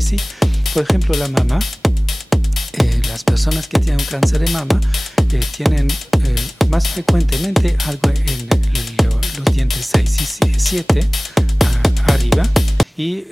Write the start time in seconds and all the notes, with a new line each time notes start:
0.06 closed hi-hat
0.18 open hi-hat
0.30 closed hi-hat
0.42 kick, closed hi-hat
0.54 closed hi-hat
0.66 open hi-hat
0.78 closed hi-hat
0.90 kick, closed hi-hat
1.01 closed hi-hat
1.13 open hi-hat
1.25 closed hi-hat
1.37 kick, closed hi-hat
1.49 closed hi-hat
1.61 open hi-hat
1.73 closed hi-hat
1.85 kick, closed hi-hat
1.97 closed hi-hat
2.09 open hi-hat
2.21 closed hi-hat
2.32 kick, closed hi-hat
2.44 closed hi-hat
2.56 open hi-hat
2.68 closed hi-hat
2.80 kick, closed hi-hat
2.92 closed hi-hat
3.04 open hi-hat
3.16 closed hi-hat
3.28 kick, closed hi-hat
3.40 closed hi-hat
3.51 open hi-hat
3.63 closed hi-hat
3.75 kick, closed hi-hat
3.87 closed hi-hat
3.99 open hi-hat
4.11 closed hi-hat
4.23 kick, closed hi-hat
4.35 closed hi-hat
4.47 open hi-hat
4.59 closed hi-hat
4.70 kick, closed hi-hat
4.82 closed hi-hat
4.94 open hi-hat
5.06 closed hi-hat
5.18 kick, closed hi-hat
5.30 closed hi-hat
5.42 open hi-hat
5.54 closed hi-hat
5.66 kick, closed hi-hat
5.77 closed hi-hat
5.89 open hi-hat
6.01 closed hi-hat
6.13 kick, closed hi-hat
6.25 closed hi-hat
6.37 open hi-hat
6.49 closed hi-hat
6.61 kick, closed hi-hat
6.73 closed hi-hat
6.85 open hi-hat
6.97 closed hi-hat
7.08 kick, closed hi-hat
7.20 closed hi-hat
7.32 open hi-hat
7.44 closed hi-hat
7.56 kick, closed hi-hat
7.68 closed hi-hat
7.80 open hi-hat
7.92 closed hi-hat
8.04 kick, closed hi-hat
8.16 closed hi-hat
8.28 open hi-hat
8.40 closed hi-hat
8.51 kick, closed hi-hat
8.63 closed hi-hat
8.75 open hi-hat
8.87 closed hi-hat
8.99 kick, closed hi-hat
9.11 closed hi-hat
9.23 open hi-hat
9.35 closed hi-hat
9.47 kick, closed hi-hat
9.59 closed hi-hat
9.71 open hi-hat
9.82 closed hi-hat
9.94 kick, closed hi-hat
10.06 closed hi-hat
10.18 open hi-hat
10.30 closed hi-hat
10.42 kick, closed hi-hat
10.54 closed hi-hat
10.66 open hi-hat
10.78 closed hi-hat
10.89 kick, closed hi-hat
11.01 closed hi-hat
11.13 open hi-hat
11.25 closed hi-hat
11.37 kick, closed hi-hat
11.49 closed hi-hat
11.61 kick, open hi-hat
11.73 closed hi-hat
11.85 kick, closed hi-hat
11.97 closed hi-hat
12.08 kick, open hi-hat
12.20 closed hi-hat
12.32 kick, closed hi-hat
12.44 closed hi-hat
12.56 kick, open hi-hat
12.68 closed hi-hat
12.80 closed hi-hat